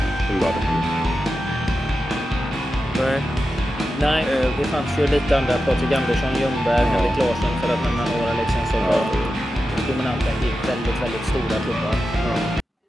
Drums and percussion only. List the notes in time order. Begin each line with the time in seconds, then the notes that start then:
0.20 kick
0.41 snare, open hi-hat
0.62 kick
0.83 open hi-hat
1.05 kick
1.26 snare, open hi-hat
1.68 kick, open hi-hat
1.89 kick
2.10 snare, open hi-hat
2.32 kick
2.53 open hi-hat
2.74 kick
2.95 snare, open hi-hat
3.37 kick, open hi-hat
3.58 kick
3.80 snare, open hi-hat
4.01 kick
4.22 open hi-hat
4.43 kick
4.64 snare, open hi-hat
5.07 kick, open hi-hat
5.29 kick
5.50 snare, open hi-hat
5.71 kick
5.93 open hi-hat
6.14 kick
6.35 snare, open hi-hat
6.78 kick, open hi-hat
6.99 kick
7.20 snare, open hi-hat
7.42 kick
7.63 open hi-hat
7.85 kick
7.96 snare
8.06 snare, open hi-hat
8.48 kick, open hi-hat
8.70 kick
8.92 snare, open hi-hat
9.13 kick
9.35 open hi-hat
9.56 kick
9.68 snare
9.77 snare, open hi-hat
10.20 kick, open hi-hat
10.42 kick
10.63 snare, open hi-hat
10.85 kick
11.07 open hi-hat
11.28 kick
11.50 snare, open hi-hat
11.93 kick, open hi-hat
12.14 kick
12.36 snare, open hi-hat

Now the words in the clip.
Som du Nej. hade förut. Nej, Nej, eh, det fanns ju lite andra. Patrik Andersson, Ljungberg, ja. Henrik Larsson för att nämna några liksom som ja. var dominanta i väldigt, väldigt stora klubbar. Ja.